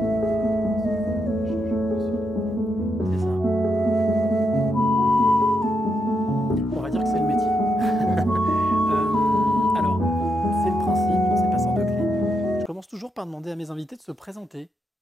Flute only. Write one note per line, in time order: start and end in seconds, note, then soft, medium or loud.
0.00 0.86 E5 medium
0.85 1.28 D#5 medium
1.27 2.54 C#5 medium
3.40 4.70 E5 medium
4.74 5.64 B5 medium
5.62 6.49 A5 medium
6.93 8.23 F#5 medium
8.28 9.16 C#6 medium
9.14 10.00 B5 medium
10.01 10.89 G#5 medium
10.87 11.78 F#5 medium
11.76 12.66 D#5 medium